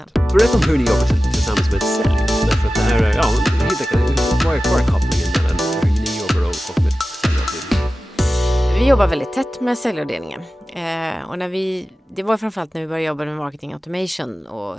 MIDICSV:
0, 0, Header, 1, 5, 480
1, 0, Start_track
1, 0, Key_signature, 2, "minor"
1, 0, Tempo, 472441
1, 158, Time_signature, 4, 2, 24, 8
1, 13757, End_track
2, 0, Start_track
2, 0, Title_t, "Analog synth pad"
2, 0, Program_c, 0, 89
2, 158, Note_on_c, 0, 81, 88
2, 7850, Note_off_c, 0, 81, 0
2, 13757, End_track
3, 0, Start_track
3, 0, Title_t, "Synth stab"
3, 0, Program_c, 1, 62
3, 159, Note_on_c, 1, 59, 74
3, 159, Note_on_c, 1, 66, 68
3, 159, Note_on_c, 1, 69, 67
3, 159, Note_on_c, 1, 71, 68
3, 159, Note_on_c, 1, 74, 80
3, 321, Note_off_c, 1, 59, 0
3, 321, Note_off_c, 1, 66, 0
3, 321, Note_off_c, 1, 69, 0
3, 321, Note_off_c, 1, 71, 0
3, 321, Note_off_c, 1, 74, 0
3, 398, Note_on_c, 1, 66, 81
3, 398, Note_on_c, 1, 71, 80
3, 398, Note_on_c, 1, 74, 99
3, 399, Note_on_c, 1, 59, 86
3, 399, Note_on_c, 1, 69, 84
3, 560, Note_off_c, 1, 66, 0
3, 560, Note_off_c, 1, 71, 0
3, 561, Note_off_c, 1, 59, 0
3, 561, Note_off_c, 1, 69, 0
3, 561, Note_off_c, 1, 74, 0
3, 879, Note_on_c, 1, 59, 94
3, 879, Note_on_c, 1, 66, 83
3, 879, Note_on_c, 1, 69, 85
3, 879, Note_on_c, 1, 71, 87
3, 879, Note_on_c, 1, 74, 103
3, 1041, Note_off_c, 1, 59, 0
3, 1041, Note_off_c, 1, 66, 0
3, 1041, Note_off_c, 1, 69, 0
3, 1041, Note_off_c, 1, 71, 0
3, 1041, Note_off_c, 1, 74, 0
3, 1839, Note_on_c, 1, 57, 82
3, 1839, Note_on_c, 1, 64, 72
3, 1839, Note_on_c, 1, 67, 74
3, 1839, Note_on_c, 1, 69, 73
3, 1839, Note_on_c, 1, 74, 89
3, 2049, Note_off_c, 1, 57, 0
3, 2049, Note_off_c, 1, 64, 0
3, 2049, Note_off_c, 1, 67, 0
3, 2049, Note_off_c, 1, 69, 0
3, 2049, Note_off_c, 1, 74, 0
3, 2077, Note_on_c, 1, 57, 76
3, 2077, Note_on_c, 1, 67, 72
3, 2078, Note_on_c, 1, 64, 71
3, 2078, Note_on_c, 1, 69, 70
3, 2078, Note_on_c, 1, 74, 84
3, 2288, Note_off_c, 1, 57, 0
3, 2288, Note_off_c, 1, 64, 0
3, 2288, Note_off_c, 1, 67, 0
3, 2288, Note_off_c, 1, 69, 0
3, 2288, Note_off_c, 1, 74, 0
3, 2318, Note_on_c, 1, 57, 92
3, 2318, Note_on_c, 1, 64, 78
3, 2318, Note_on_c, 1, 67, 82
3, 2318, Note_on_c, 1, 69, 79
3, 2318, Note_on_c, 1, 74, 96
3, 2480, Note_off_c, 1, 57, 0
3, 2480, Note_off_c, 1, 64, 0
3, 2480, Note_off_c, 1, 67, 0
3, 2480, Note_off_c, 1, 69, 0
3, 2480, Note_off_c, 1, 74, 0
3, 2799, Note_on_c, 1, 57, 92
3, 2799, Note_on_c, 1, 64, 81
3, 2799, Note_on_c, 1, 67, 80
3, 2799, Note_on_c, 1, 69, 82
3, 2799, Note_on_c, 1, 78, 102
3, 2961, Note_off_c, 1, 57, 0
3, 2961, Note_off_c, 1, 64, 0
3, 2961, Note_off_c, 1, 67, 0
3, 2961, Note_off_c, 1, 69, 0
3, 2961, Note_off_c, 1, 78, 0
3, 3659, Note_on_c, 1, 67, 72
3, 3659, Note_on_c, 1, 74, 86
3, 3660, Note_on_c, 1, 64, 79
3, 3660, Note_on_c, 1, 69, 72
3, 3746, Note_off_c, 1, 64, 0
3, 3746, Note_off_c, 1, 67, 0
3, 3746, Note_off_c, 1, 69, 0
3, 3746, Note_off_c, 1, 74, 0
3, 3998, Note_on_c, 1, 59, 74
3, 3998, Note_on_c, 1, 66, 68
3, 3998, Note_on_c, 1, 69, 69
3, 3998, Note_on_c, 1, 71, 67
3, 3998, Note_on_c, 1, 74, 80
3, 4160, Note_off_c, 1, 59, 0
3, 4160, Note_off_c, 1, 66, 0
3, 4160, Note_off_c, 1, 69, 0
3, 4160, Note_off_c, 1, 71, 0
3, 4160, Note_off_c, 1, 74, 0
3, 4239, Note_on_c, 1, 59, 84
3, 4239, Note_on_c, 1, 66, 84
3, 4239, Note_on_c, 1, 69, 81
3, 4239, Note_on_c, 1, 71, 81
3, 4239, Note_on_c, 1, 74, 98
3, 4400, Note_off_c, 1, 71, 0
3, 4401, Note_off_c, 1, 59, 0
3, 4401, Note_off_c, 1, 66, 0
3, 4401, Note_off_c, 1, 69, 0
3, 4401, Note_off_c, 1, 74, 0
3, 4718, Note_on_c, 1, 59, 94
3, 4718, Note_on_c, 1, 66, 82
3, 4718, Note_on_c, 1, 74, 104
3, 4719, Note_on_c, 1, 69, 87
3, 4719, Note_on_c, 1, 71, 83
3, 4880, Note_off_c, 1, 59, 0
3, 4880, Note_off_c, 1, 66, 0
3, 4880, Note_off_c, 1, 74, 0
3, 4881, Note_off_c, 1, 69, 0
3, 4881, Note_off_c, 1, 71, 0
3, 5678, Note_on_c, 1, 52, 79
3, 5678, Note_on_c, 1, 67, 73
3, 5678, Note_on_c, 1, 71, 75
3, 5679, Note_on_c, 1, 64, 72
3, 5679, Note_on_c, 1, 74, 86
3, 5888, Note_off_c, 1, 67, 0
3, 5889, Note_off_c, 1, 52, 0
3, 5889, Note_off_c, 1, 64, 0
3, 5889, Note_off_c, 1, 71, 0
3, 5889, Note_off_c, 1, 74, 0
3, 7838, Note_on_c, 1, 66, 88
3, 7838, Note_on_c, 1, 69, 80
3, 7838, Note_on_c, 1, 74, 97
3, 7839, Note_on_c, 1, 71, 77
3, 7987, Note_off_c, 1, 69, 0
3, 7988, Note_off_c, 1, 66, 0
3, 7988, Note_off_c, 1, 71, 0
3, 7988, Note_off_c, 1, 74, 0
3, 8318, Note_on_c, 1, 66, 89
3, 8318, Note_on_c, 1, 69, 82
3, 8318, Note_on_c, 1, 71, 81
3, 8318, Note_on_c, 1, 74, 97
3, 12583, Note_off_c, 1, 69, 0
3, 12583, Note_off_c, 1, 71, 0
3, 12583, Note_off_c, 1, 74, 0
3, 12584, Note_off_c, 1, 66, 0
3, 13757, End_track
4, 0, Start_track
4, 0, Title_t, "FM bass"
4, 0, Program_c, 2, 39
4, 159, Note_on_c, 2, 35, 103
4, 466, Note_off_c, 2, 35, 0
4, 539, Note_on_c, 2, 35, 104
4, 826, Note_off_c, 2, 35, 0
4, 877, Note_on_c, 2, 35, 100
4, 1185, Note_off_c, 2, 35, 0
4, 1259, Note_on_c, 2, 35, 98
4, 1546, Note_off_c, 2, 35, 0
4, 1739, Note_on_c, 2, 30, 88
4, 1805, Note_off_c, 2, 30, 0
4, 2078, Note_on_c, 2, 33, 98
4, 2385, Note_off_c, 2, 33, 0
4, 2459, Note_on_c, 2, 33, 99
4, 2746, Note_off_c, 2, 33, 0
4, 2797, Note_on_c, 2, 33, 96
4, 3105, Note_off_c, 2, 33, 0
4, 3178, Note_on_c, 2, 33, 96
4, 3465, Note_off_c, 2, 33, 0
4, 3658, Note_on_c, 2, 45, 90
4, 3725, Note_off_c, 2, 45, 0
4, 3998, Note_on_c, 2, 35, 103
4, 4305, Note_off_c, 2, 35, 0
4, 4378, Note_on_c, 2, 35, 106
4, 4666, Note_off_c, 2, 35, 0
4, 4718, Note_on_c, 2, 35, 98
4, 5025, Note_off_c, 2, 35, 0
4, 5098, Note_on_c, 2, 35, 95
4, 5386, Note_off_c, 2, 35, 0
4, 5578, Note_on_c, 2, 30, 86
4, 5645, Note_off_c, 2, 30, 0
4, 7838, Note_on_c, 2, 35, 98
4, 7988, Note_off_c, 2, 35, 0
4, 8318, Note_on_c, 2, 35, 97
4, 9238, Note_off_c, 2, 35, 0
4, 13757, End_track
5, 0, Start_track
5, 0, Title_t, "Drums"
5, 159, Note_on_c, 9, 36, 123
5, 261, Note_off_c, 9, 36, 0
5, 300, Note_on_c, 9, 42, 37
5, 399, Note_on_c, 9, 46, 104
5, 399, Note_on_c, 9, 51, 80
5, 401, Note_off_c, 9, 42, 0
5, 501, Note_off_c, 9, 46, 0
5, 501, Note_off_c, 9, 51, 0
5, 540, Note_on_c, 9, 42, 69
5, 639, Note_on_c, 9, 36, 117
5, 639, Note_on_c, 9, 39, 127
5, 639, Note_on_c, 9, 76, 60
5, 642, Note_off_c, 9, 42, 0
5, 740, Note_off_c, 9, 76, 0
5, 741, Note_off_c, 9, 36, 0
5, 741, Note_off_c, 9, 39, 0
5, 879, Note_on_c, 9, 46, 110
5, 879, Note_on_c, 9, 51, 81
5, 980, Note_off_c, 9, 46, 0
5, 980, Note_off_c, 9, 51, 0
5, 1020, Note_on_c, 9, 42, 74
5, 1119, Note_on_c, 9, 36, 119
5, 1121, Note_off_c, 9, 42, 0
5, 1221, Note_off_c, 9, 36, 0
5, 1260, Note_on_c, 9, 42, 56
5, 1358, Note_on_c, 9, 46, 104
5, 1358, Note_on_c, 9, 51, 78
5, 1359, Note_on_c, 9, 36, 65
5, 1361, Note_off_c, 9, 42, 0
5, 1460, Note_off_c, 9, 46, 0
5, 1460, Note_off_c, 9, 51, 0
5, 1461, Note_off_c, 9, 36, 0
5, 1499, Note_on_c, 9, 42, 69
5, 1599, Note_on_c, 9, 36, 118
5, 1599, Note_on_c, 9, 39, 124
5, 1601, Note_off_c, 9, 42, 0
5, 1700, Note_off_c, 9, 36, 0
5, 1700, Note_off_c, 9, 39, 0
5, 1740, Note_on_c, 9, 42, 53
5, 1838, Note_on_c, 9, 46, 107
5, 1838, Note_on_c, 9, 51, 78
5, 1841, Note_off_c, 9, 42, 0
5, 1940, Note_off_c, 9, 46, 0
5, 1940, Note_off_c, 9, 51, 0
5, 1979, Note_on_c, 9, 42, 72
5, 2079, Note_on_c, 9, 36, 127
5, 2081, Note_off_c, 9, 42, 0
5, 2180, Note_off_c, 9, 36, 0
5, 2219, Note_on_c, 9, 42, 38
5, 2318, Note_on_c, 9, 46, 116
5, 2318, Note_on_c, 9, 51, 75
5, 2321, Note_off_c, 9, 42, 0
5, 2420, Note_off_c, 9, 46, 0
5, 2420, Note_off_c, 9, 51, 0
5, 2459, Note_on_c, 9, 42, 67
5, 2557, Note_on_c, 9, 76, 63
5, 2558, Note_on_c, 9, 39, 127
5, 2559, Note_on_c, 9, 36, 122
5, 2560, Note_off_c, 9, 42, 0
5, 2659, Note_off_c, 9, 39, 0
5, 2659, Note_off_c, 9, 76, 0
5, 2660, Note_off_c, 9, 36, 0
5, 2798, Note_on_c, 9, 46, 115
5, 2798, Note_on_c, 9, 51, 76
5, 2899, Note_off_c, 9, 46, 0
5, 2899, Note_off_c, 9, 51, 0
5, 2939, Note_on_c, 9, 42, 68
5, 3039, Note_on_c, 9, 36, 127
5, 3040, Note_off_c, 9, 42, 0
5, 3140, Note_off_c, 9, 36, 0
5, 3179, Note_on_c, 9, 42, 54
5, 3277, Note_on_c, 9, 46, 117
5, 3277, Note_on_c, 9, 51, 78
5, 3277, Note_on_c, 9, 76, 64
5, 3280, Note_off_c, 9, 42, 0
5, 3379, Note_off_c, 9, 46, 0
5, 3379, Note_off_c, 9, 51, 0
5, 3379, Note_off_c, 9, 76, 0
5, 3419, Note_on_c, 9, 42, 71
5, 3518, Note_on_c, 9, 39, 127
5, 3519, Note_on_c, 9, 36, 126
5, 3520, Note_off_c, 9, 42, 0
5, 3620, Note_off_c, 9, 36, 0
5, 3620, Note_off_c, 9, 39, 0
5, 3659, Note_on_c, 9, 39, 39
5, 3659, Note_on_c, 9, 42, 53
5, 3758, Note_on_c, 9, 46, 115
5, 3758, Note_on_c, 9, 51, 75
5, 3758, Note_on_c, 9, 76, 66
5, 3761, Note_off_c, 9, 39, 0
5, 3761, Note_off_c, 9, 42, 0
5, 3859, Note_off_c, 9, 46, 0
5, 3859, Note_off_c, 9, 51, 0
5, 3859, Note_off_c, 9, 76, 0
5, 3900, Note_on_c, 9, 42, 70
5, 3998, Note_on_c, 9, 36, 127
5, 4001, Note_off_c, 9, 42, 0
5, 4100, Note_off_c, 9, 36, 0
5, 4140, Note_on_c, 9, 42, 38
5, 4239, Note_on_c, 9, 46, 113
5, 4239, Note_on_c, 9, 51, 76
5, 4241, Note_off_c, 9, 42, 0
5, 4340, Note_off_c, 9, 46, 0
5, 4340, Note_off_c, 9, 51, 0
5, 4379, Note_on_c, 9, 42, 65
5, 4478, Note_on_c, 9, 36, 125
5, 4478, Note_on_c, 9, 76, 64
5, 4479, Note_on_c, 9, 39, 127
5, 4481, Note_off_c, 9, 42, 0
5, 4580, Note_off_c, 9, 36, 0
5, 4580, Note_off_c, 9, 39, 0
5, 4580, Note_off_c, 9, 76, 0
5, 4718, Note_on_c, 9, 46, 114
5, 4718, Note_on_c, 9, 51, 78
5, 4819, Note_off_c, 9, 46, 0
5, 4819, Note_off_c, 9, 51, 0
5, 4859, Note_on_c, 9, 42, 66
5, 4958, Note_on_c, 9, 36, 127
5, 4960, Note_off_c, 9, 42, 0
5, 5060, Note_off_c, 9, 36, 0
5, 5099, Note_on_c, 9, 42, 51
5, 5198, Note_on_c, 9, 36, 67
5, 5198, Note_on_c, 9, 46, 110
5, 5198, Note_on_c, 9, 51, 77
5, 5200, Note_off_c, 9, 42, 0
5, 5300, Note_off_c, 9, 36, 0
5, 5300, Note_off_c, 9, 46, 0
5, 5300, Note_off_c, 9, 51, 0
5, 5339, Note_on_c, 9, 42, 66
5, 5437, Note_on_c, 9, 39, 127
5, 5438, Note_on_c, 9, 36, 126
5, 5441, Note_off_c, 9, 42, 0
5, 5539, Note_off_c, 9, 39, 0
5, 5540, Note_off_c, 9, 36, 0
5, 5579, Note_on_c, 9, 42, 50
5, 5678, Note_on_c, 9, 46, 112
5, 5678, Note_on_c, 9, 51, 79
5, 5680, Note_off_c, 9, 42, 0
5, 5779, Note_off_c, 9, 46, 0
5, 5779, Note_off_c, 9, 51, 0
5, 5819, Note_on_c, 9, 42, 64
5, 5918, Note_on_c, 9, 36, 127
5, 5920, Note_off_c, 9, 42, 0
5, 6020, Note_off_c, 9, 36, 0
5, 6059, Note_on_c, 9, 42, 36
5, 6158, Note_on_c, 9, 46, 111
5, 6158, Note_on_c, 9, 51, 78
5, 6161, Note_off_c, 9, 42, 0
5, 6259, Note_off_c, 9, 46, 0
5, 6259, Note_off_c, 9, 51, 0
5, 6299, Note_on_c, 9, 42, 64
5, 6398, Note_on_c, 9, 36, 125
5, 6398, Note_on_c, 9, 39, 122
5, 6398, Note_on_c, 9, 76, 65
5, 6400, Note_off_c, 9, 42, 0
5, 6499, Note_off_c, 9, 76, 0
5, 6500, Note_off_c, 9, 36, 0
5, 6500, Note_off_c, 9, 39, 0
5, 6638, Note_on_c, 9, 46, 113
5, 6638, Note_on_c, 9, 51, 78
5, 6739, Note_off_c, 9, 46, 0
5, 6739, Note_off_c, 9, 51, 0
5, 6778, Note_on_c, 9, 42, 65
5, 6878, Note_on_c, 9, 36, 127
5, 6880, Note_off_c, 9, 42, 0
5, 6980, Note_off_c, 9, 36, 0
5, 7018, Note_on_c, 9, 42, 53
5, 7117, Note_on_c, 9, 46, 111
5, 7117, Note_on_c, 9, 51, 77
5, 7117, Note_on_c, 9, 76, 69
5, 7120, Note_off_c, 9, 42, 0
5, 7219, Note_off_c, 9, 46, 0
5, 7219, Note_off_c, 9, 51, 0
5, 7219, Note_off_c, 9, 76, 0
5, 7258, Note_on_c, 9, 42, 65
5, 7358, Note_on_c, 9, 36, 126
5, 7358, Note_on_c, 9, 39, 120
5, 7360, Note_off_c, 9, 42, 0
5, 7460, Note_off_c, 9, 36, 0
5, 7460, Note_off_c, 9, 39, 0
5, 7499, Note_on_c, 9, 42, 48
5, 7500, Note_on_c, 9, 39, 35
5, 7598, Note_on_c, 9, 46, 112
5, 7598, Note_on_c, 9, 51, 80
5, 7598, Note_on_c, 9, 76, 67
5, 7601, Note_off_c, 9, 39, 0
5, 7601, Note_off_c, 9, 42, 0
5, 7699, Note_off_c, 9, 46, 0
5, 7699, Note_off_c, 9, 51, 0
5, 7699, Note_off_c, 9, 76, 0
5, 7739, Note_on_c, 9, 42, 67
5, 7838, Note_on_c, 9, 36, 118
5, 7838, Note_on_c, 9, 38, 85
5, 7841, Note_off_c, 9, 42, 0
5, 7940, Note_off_c, 9, 36, 0
5, 7940, Note_off_c, 9, 38, 0
5, 8318, Note_on_c, 9, 36, 110
5, 8318, Note_on_c, 9, 49, 92
5, 8420, Note_off_c, 9, 36, 0
5, 8420, Note_off_c, 9, 49, 0
5, 13757, End_track
0, 0, End_of_file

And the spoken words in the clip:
Absolut. Berätta om hur ni jobbar tillsammans med säljet. Därför att det här är, ja, helt enkelt, vad är, vad är kopplingen mellan hur ni jobbar och, och med säljavdelningen? Vi jobbar väldigt tätt med säljavdelningen. Eh, och när vi, det var framförallt när vi började jobba med marketing automation och